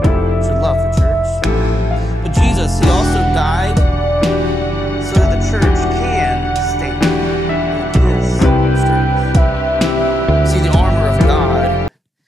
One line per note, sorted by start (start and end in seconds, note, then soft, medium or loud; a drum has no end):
0.02 1.40 F1 medium
0.02 0.98 F3 medium
0.02 0.99 E4 medium
0.02 1.00 G4 medium
0.02 kick loud
0.02 closed hi-hat medium
0.06 1.00 A4 medium
0.06 2.38 E5 loud
0.97 kick medium
0.97 closed hi-hat medium
1.42 2.33 A1 medium
1.42 2.39 E3 medium
1.42 2.38 F3 medium
1.42 2.39 G4 medium
1.42 finger snap loud
1.42 closed hi-hat medium
1.47 2.40 A4 medium
1.91 2.34 F5 medium
2.35 2.80 F1 medium
2.35 2.80 A5 medium
2.35 kick medium
2.35 closed hi-hat medium
2.82 4.71 E1 loud
2.82 8.38 D3 medium
2.82 3.77 E3 medium
2.82 8.38 G3 medium
2.82 3.78 D4 medium
2.82 11.88 D4 medium
2.82 3.79 F#4 medium
2.82 8.38 F#5 medium
2.82 3.73 F#5 loud
2.82 kick loud
2.82 closed hi-hat medium
2.82 crash medium
2.87 3.80 G4 medium
3.77 5.12 D5 loud
3.77 kick medium
3.77 closed hi-hat medium
4.21 5.17 E3 medium
4.21 5.17 D4 medium
4.21 5.18 F#4 medium
4.21 snare loud
4.21 closed hi-hat medium
4.26 5.19 G4 medium
4.71 5.13 F#1 medium
5.15 5.63 F#1 loud
5.15 5.31 E5 medium
5.15 kick medium
5.15 closed hi-hat medium
5.61 7.91 E1 loud
5.61 6.56 E3 medium
5.61 6.57 D4 medium
5.61 6.58 F#4 medium
5.61 7.45 F#5 loud
5.61 kick loud
5.61 closed hi-hat medium
5.66 6.59 G4 medium
6.56 closed hi-hat medium
7.01 7.96 E3 medium
7.01 7.97 D4 medium
7.01 7.98 F#4 medium
7.01 snare loud
7.01 closed hi-hat medium
7.05 7.98 G4 medium
7.49 8.38 E5 medium
7.94 8.38 B1 loud
7.94 kick medium
7.94 closed hi-hat medium
8.39 10.24 C2 loud
8.39 9.35 C3 medium
8.39 11.18 C3 medium
8.39 9.36 C4 medium
8.39 9.37 E4 medium
8.39 11.88 G4 medium
8.39 11.18 B4 medium
8.39 kick loud
8.39 closed hi-hat medium
8.44 9.38 B4 medium
8.44 9.37 G5 loud
9.35 10.75 E5 loud
9.35 kick medium
9.35 closed hi-hat medium
9.79 10.75 C3 medium
9.79 10.75 C4 medium
9.79 10.76 E4 medium
9.79 snare loud
9.79 closed hi-hat medium
9.84 10.77 G4 medium
10.28 10.76 D2 medium
10.73 11.21 G1 medium
10.73 11.25 E5 medium
10.73 kick medium
10.73 closed hi-hat medium
11.19 11.88 F1 loud
11.19 11.88 E3 medium
11.19 11.88 F3 medium
11.19 11.88 G3 medium
11.19 11.88 A3 medium
11.19 11.88 G4 medium
11.19 kick loud
11.19 closed hi-hat medium
11.24 11.88 A4 medium
11.24 11.88 F5 medium